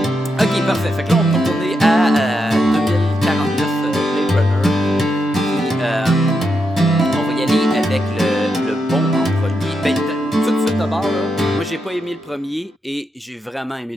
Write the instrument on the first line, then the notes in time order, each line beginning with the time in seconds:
steel-string acoustic guitar
0.04 C3
0.39 E3 G3 C4 E4
0.75 G2
1.10 E3 G3 C4 E4
1.33 C4 E4
1.46 D3
1.80 D3 A3 D4 F#4
2.16 A2
2.50 D3 A3 D4 F#4
2.74 D4 F#4
2.87 G2
3.21 D3 G3 B3 G4
3.45 B3 G4
3.58 D3
3.93 D3 G3 B3 G4
4.29 G2
4.64 D3 G3 B3 G4
4.99 D3
5.34 D3 G3 B3 G4
5.57 B3 G4
5.70 C3
6.05 E3 G3 C4 E4
6.28 C4 E4
6.41 G2
6.76 E3 G3 C4 E4
6.99 C4 E4
7.13 D3
7.48 D3 A3 D4 F#4
7.71 D4 F#4
7.83 G2
8.19 D3 G3 B3 G4
8.55 C3
8.89 E3 G3 C4 E4
9.13 C4 E4
9.25 G2
9.60 E3 G3 C4 E4
9.83 C4 E4
9.96 D3
10.32 D3 A3 D4 F#4
10.67 G2
11.02 D3 G3 B3 G4
11.37 G2 B2 D3 G3 B3 G4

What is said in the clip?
ok, parfait. Fait que là, on peut retourner à euh, 2049 euh, Blade Runner. Puis euh, on va y aller avec le, le bon en premier. Ben, tout de suite d'abord, là, moi j'ai pas aimé le premier et j'ai vraiment aimé